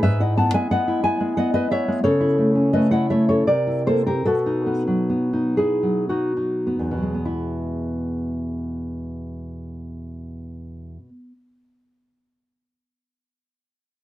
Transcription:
0.03 G#2 B4 E5
0.20 E4 D#5 F#5
0.37 B3 F#5 A5
0.54 G#3 E5 G#5
0.71 B3 D#5 F#5
0.88 E4
1.04 B3 E5 G#5
1.20 G#3
1.37 B3 D#5 F#5
1.54 E4 B4 D#5
1.71 B3 C#5 E5
1.88 G#3
2.04 C#3 A4 C#5
2.20 E4
2.38 A3
2.55 C#4
2.73 A3 B4 D#5
2.91 E4 D#5 F#5
3.10 A3 C#5 E5
3.29 C#4 A4 C#5
3.47 C3 A#4 D5
3.67 E4
3.87 A#3 A4 C5
4.06 C4 G4 A#4
4.25 B2 F#4 A4
4.46 D#4
4.66 B3
4.87 F#3
5.10 B3
5.33 D#4
5.57 B3 E4 G#4
5.83 F#3
6.09 B3 D#4 F#4
6.37 D#4
6.67 B3
6.79 E2
6.91 B2
6.97 F#3
7.02 G#3
7.14 B3
7.25 E4

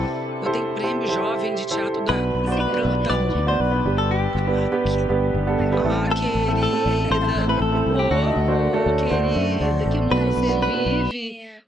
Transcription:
Already playing: C3 E4 G4 A4 C5
0.45 E4 G4 A4 C5
0.83 E4 G4 A4 C5
1.09 E4 G4 A4 C5
1.71 E4 G4 A4 C5
2.09 B1 B2 B3 D4 F#4 B4
2.35 B1
2.47 B3 D4 F#4 D5
2.52 C5
2.60 B4
2.72 B3 D4 F#4 B4
2.85 B1
3.09 B1 B3 D4 F#4 B4 D5
3.35 D2
3.47 B3 D4 F#4 C5 D5
3.60 B1 B4
3.71 B3 D4 F#4 B4
3.85 G1 G2 B3 D4 G4 B4
3.98 A4
4.11 G4
4.35 G1
4.47 B3 D4 G4 B4
4.72 B3 D4 G4 B4
4.85 G1
5.09 G1 B3 D4 G4 B4
5.34 G1
5.47 B3 D4 G4 A4
5.60 G1
5.72 B3 D4 G4 B4
5.84 A1 A2 A3 C4 E4 A4
6.11 A4
6.35 A1
6.48 A3 C4 E4 A4
6.63 A4
6.73 A3 C4 E4 A4
6.86 A1
7.10 A1 A3 C4 E4 A4 C5
7.35 A1
7.47 A3 C4 E4 A4 B4
7.61 A1 A4
7.72 A3 C4 E4 A4
7.86 C2
7.99 G4
8.10 D2 D3 A3 D4 F#4 A4
8.36 D2
8.48 A3 D4 F#4 C5
8.73 A3 D4 F#4 A4
8.86 D2
9.10 D2 A3 D4 F#4 C5
9.36 F#2 E5
9.60 D2 F#4 D5
9.86 A1 C4 A4
10.10 B1 B2 B3 D4 F#4 B4
10.37 B1
10.48 B3 D4 F#4 B4
10.62 B4
10.73 B3 D4 F#4 B4
10.86 B1

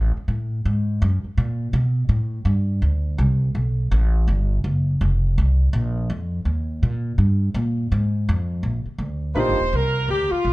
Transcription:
Already playing: A1
0.17 muted upright bass stroke
0.28 A2
0.65 G#2
1.02 F#2
1.24 muted upright bass stroke
1.38 A#2
1.73 B2
2.09 A2
2.45 G2
2.82 D2
3.18 C2
3.55 B1
3.91 A1
4.28 G1
4.64 F#1
5.01 F1
5.38 C2
5.73 A#1
6.10 F2
6.45 D#2
6.83 A#2
7.18 G2
7.54 A#2
7.92 G#2
8.29 F2
8.63 A#1
8.86 muted upright bass stroke
8.98 D2
9.35 A#1 A#3 D4 D#4 F4 G4 B4 C5
9.49 G1
9.61 D#1
9.73 C2 A#4
10.08 D2 G4
10.31 F4, muted upright bass stroke
10.45 A#1

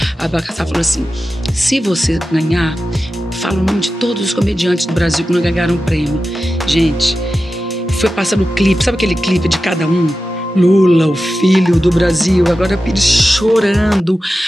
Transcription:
0.02 A#1 A#3 F4 C5 A#5, kick, closed hi-hat
0.20 closed hi-hat
0.39 closed hi-hat
0.49 snare
0.57 D#2, closed hi-hat
0.75 A#1, clap, closed hi-hat
0.93 closed hi-hat
1.30 closed hi-hat
1.48 kick, closed hi-hat
1.67 closed hi-hat
1.85 closed hi-hat
2.03 D#2, kick, closed hi-hat
2.22 clap, closed hi-hat
2.40 closed hi-hat
2.51 kick
2.58 A#1
2.77 closed hi-hat
2.95 kick, closed hi-hat
3.13 closed hi-hat
3.32 closed hi-hat
3.43 snare
3.50 D#2, closed hi-hat
3.69 clap, closed hi-hat
3.87 closed hi-hat
4.24 closed hi-hat
4.41 kick, closed hi-hat
4.60 closed hi-hat
4.78 closed hi-hat
4.89 snare
4.96 D#2, kick, closed hi-hat
5.14 clap, closed hi-hat
5.33 closed hi-hat
5.43 kick
5.51 A#1
5.69 C#2, closed hi-hat
5.88 A#1 C6, kick, closed hi-hat
6.06 closed hi-hat
6.24 closed hi-hat
6.35 snare
6.42 D#2, closed hi-hat
6.61 A#1, clap, closed hi-hat
6.79 closed hi-hat
7.16 closed hi-hat
7.34 kick, closed hi-hat
7.52 closed hi-hat
7.71 closed hi-hat
7.88 D#2, kick, closed hi-hat
8.07 clap, closed hi-hat
8.25 closed hi-hat
8.36 kick
8.44 A#1
8.62 closed hi-hat
8.66 closed hi-hat
8.68 closed hi-hat
8.73 closed hi-hat
8.74 closed hi-hat
8.78 kick, closed hi-hat
8.80 closed hi-hat
8.99 closed hi-hat
9.17 closed hi-hat
9.28 snare
9.35 D#2, closed hi-hat
9.54 clap, closed hi-hat
9.72 closed hi-hat
10.09 closed hi-hat
11.55 cross-stick
11.66 cross-stick
11.73 A#1 A#3 F4 C5 A#5, kick, closed hi-hat
11.92 closed hi-hat
12.10 closed hi-hat
12.21 snare
12.28 D#2, closed hi-hat
12.46 A#1, clap, closed hi-hat
12.65 closed hi-hat
13.01 closed hi-hat
13.19 kick, closed hi-hat
13.38 closed hi-hat
13.48 snare
13.56 closed hi-hat
13.61 snare
13.74 D#2, kick, closed hi-hat
13.93 clap, closed hi-hat

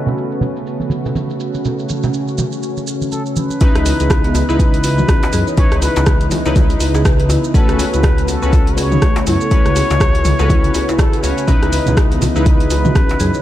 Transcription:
Already playing: C#3 A3 B3 C#4 F#4 A4 B4
0.06 muted conga, low conga, shaker
0.18 shaker
0.32 shaker
0.41 muted conga, high conga, low conga, shaker
0.56 shaker
0.67 shaker
0.80 muted conga, high conga, shaker
0.90 high conga, shaker
1.06 low conga, shaker
1.15 muted conga, high conga, shaker
1.30 shaker
1.40 shaker
1.54 muted conga, shaker
1.65 C#4, low conga, shaker
1.79 shaker
1.89 high conga, shaker
2.03 muted conga, low conga, shaker
2.14 shaker
2.28 shaker
2.38 high conga, low conga, shaker
2.52 shaker
2.63 shaker
2.77 muted conga, shaker
2.87 shaker
3.02 high conga, shaker
3.12 A4, muted conga, shaker
3.26 shaker
3.36 B4, high conga, shaker
3.50 muted conga, shaker
3.61 C#3 E3 B3 C#4 D#4 E4 B4 D#5, kick, closed hi-hat, djembe tone, shaker
3.75 C#2, cross-stick, closed hi-hat, shaker
3.86 B4, open hi-hat, djembe tone, shaker
4.00 C#2 G#4, closed hi-hat, shaker
4.10 kick, cross-stick, closed hi-hat, djembe tone, shaker
4.24 B3, closed hi-hat, shaker
4.35 open hi-hat, djembe tone, shaker
4.49 C#2 D#4 E4 B4, shaker
4.59 B4, kick, closed hi-hat, djembe tone, shaker
4.74 closed hi-hat, shaker
4.84 B4, open hi-hat, djembe tone, shaker
4.98 F#4, mid tom, shaker
5.08 C#4, kick, cross-stick, closed hi-hat, djembe tone, shaker
5.23 closed hi-hat, djembe slap, shaker
5.33 F#2 G#4, open hi-hat, djembe tone, shaker
5.47 C#5, shaker
5.57 C#4 D#4 E4 B4 C#5, kick, closed hi-hat, djembe tone, shaker
5.72 C#2, cross-stick, closed hi-hat, shaker
5.82 B4, open hi-hat, djembe tone, shaker
5.96 C#2, closed hi-hat, djembe slap, shaker
6.06 kick, cross-stick, closed hi-hat, djembe tone, shaker
6.21 closed hi-hat, shaker
6.31 open hi-hat, mid tom, djembe tone, shaker
6.45 C#2 D#4 E4 B4 C#5, djembe slap, shaker
6.56 G#4, kick, closed hi-hat, mid tom, djembe tone, shaker
6.70 closed hi-hat, shaker
6.80 C#2 B4, open hi-hat, djembe tone, shaker
6.94 G#4, djembe slap, shaker
7.05 B4, kick, cross-stick, closed hi-hat, djembe tone, shaker
7.19 B4, closed hi-hat, shaker
7.29 E4, open hi-hat, djembe tone, shaker
7.44 shaker
7.54 A3 C#4 F#4 A4 B4, kick, closed hi-hat, djembe tone, shaker
7.69 C#2, cross-stick, closed hi-hat, shaker
7.79 G#4, open hi-hat, djembe tone, shaker
7.93 C#2 E4 B4, closed hi-hat, shaker
8.03 kick, cross-stick, closed hi-hat, djembe tone, shaker
8.18 G#3, closed hi-hat, shaker
8.28 A4, open hi-hat, djembe tone, shaker
8.42 C#2 C#4 F#4 B4, shaker
8.53 kick, closed hi-hat, djembe tone, shaker
8.67 closed hi-hat, shaker
8.77 G#4 C#5, open hi-hat, djembe tone, shaker
8.92 D#4, mid tom, shaker
9.02 A3, kick, cross-stick, closed hi-hat, djembe tone, shaker
9.16 closed hi-hat, djembe slap, shaker
9.27 F#2 E4 C#5, open hi-hat, djembe tone, shaker
9.41 A4, shaker
9.51 A3 C#4 E4 F#4 B4, kick, closed hi-hat, djembe tone, shaker
9.66 C#2, cross-stick, closed hi-hat, shaker
9.76 G#4, open hi-hat, djembe tone, shaker
9.90 C#2, closed hi-hat, djembe slap, shaker
10.00 kick, cross-stick, closed hi-hat, djembe tone, shaker
10.15 closed hi-hat, shaker
10.25 open hi-hat, mid tom, djembe tone, shaker
10.39 C#2 C#4 F#4 A4 B4, djembe slap, shaker
10.49 E4, kick, closed hi-hat, mid tom, djembe tone, shaker
10.64 closed hi-hat, shaker
10.74 G#4, open hi-hat, djembe tone, shaker
10.88 E4, closed hi-hat, djembe slap, shaker
10.98 G#4 A4, kick, cross-stick, closed hi-hat, djembe tone, shaker
11.13 G#4, closed hi-hat, shaker
11.23 C#2 C#4 F#4 B4 C#5, open hi-hat, djembe tone, shaker
11.38 closed hi-hat, shaker
11.48 E3 C#4 D#4 E4 B4 D#5, kick, closed hi-hat, high conga, djembe tone, low conga, shaker
11.63 C#2, cross-stick, closed hi-hat, shaker
11.72 B4, open hi-hat, djembe tone, shaker
11.86 C#2 G#4, closed hi-hat, muted conga, high conga, low conga, shaker
11.97 kick, cross-stick, closed hi-hat, djembe tone, shaker
12.11 B3, closed hi-hat, shaker
12.22 open hi-hat, muted conga, djembe tone, high conga, low conga, shaker
12.36 C#2 D#4 E4 B4, shaker
12.46 B4, kick, closed hi-hat, djembe tone, shaker
12.60 closed hi-hat, muted conga, shaker
12.70 B4, open hi-hat, djembe tone, shaker
12.85 F#4, mid tom, high conga, low conga, shaker
12.95 C#4, kick, cross-stick, closed hi-hat, muted conga, high conga, djembe tone, shaker
13.09 closed hi-hat, djembe slap, shaker
13.20 F#2 G#4, open hi-hat, djembe tone, shaker
13.34 C#5, muted conga, shaker

